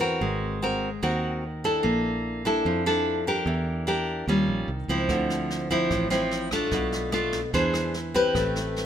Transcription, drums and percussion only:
5.09 kick medium
5.09 cross-stick medium
5.09 snare soft
5.30 snare soft
5.50 snare soft
5.70 kick soft
5.70 snare soft
5.90 kick medium
5.90 cross-stick medium
5.90 snare soft
6.11 snare soft
6.31 snare soft
6.51 kick soft
6.51 cross-stick medium
6.51 snare soft
6.71 kick medium
6.71 snare soft
6.92 snare soft
7.12 cross-stick medium
7.12 snare soft
7.33 kick soft
7.33 snare soft
7.53 kick medium
7.53 snare soft
7.74 cross-stick medium
7.74 snare soft
7.94 snare soft
8.14 kick soft
8.14 snare soft
8.35 kick medium
8.35 cross-stick medium
8.35 snare soft
8.56 snare soft
8.76 snare soft

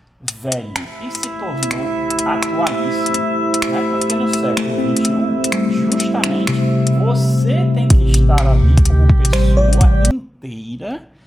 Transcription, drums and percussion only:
0.28 closed hi-hat medium
0.52 closed hi-hat medium
0.76 finger snap medium
0.76 closed hi-hat medium
1.15 closed hi-hat soft
1.23 closed hi-hat medium
1.63 closed hi-hat soft
1.71 finger snap medium
1.71 closed hi-hat medium
2.10 closed hi-hat soft
2.19 closed hi-hat medium
2.43 finger snap medium
2.43 closed hi-hat medium
2.67 finger snap loud
2.67 closed hi-hat medium
3.06 closed hi-hat soft
3.14 closed hi-hat medium
3.54 closed hi-hat soft
3.62 finger snap loud
3.62 closed hi-hat medium
4.01 closed hi-hat soft
4.10 closed hi-hat medium
4.33 closed hi-hat medium
4.57 finger snap loud
4.57 closed hi-hat medium
4.97 closed hi-hat soft
5.05 closed hi-hat medium
5.44 closed hi-hat medium
5.52 finger snap loud
5.52 closed hi-hat medium
5.92 closed hi-hat soft
6.00 closed hi-hat medium
6.24 finger snap medium
6.24 closed hi-hat soft
6.47 finger snap loud
6.47 closed hi-hat soft
6.87 closed hi-hat soft
7.90 kick loud
7.90 closed hi-hat medium
8.14 closed hi-hat medium
8.38 finger snap loud
8.38 closed hi-hat medium
8.77 kick loud
8.77 closed hi-hat soft
8.85 closed hi-hat medium
9.09 kick loud
9.25 closed hi-hat medium
9.33 finger snap loud
9.33 closed hi-hat medium
9.73 closed hi-hat soft
9.81 kick loud
9.81 closed hi-hat medium
10.05 closed hi-hat medium

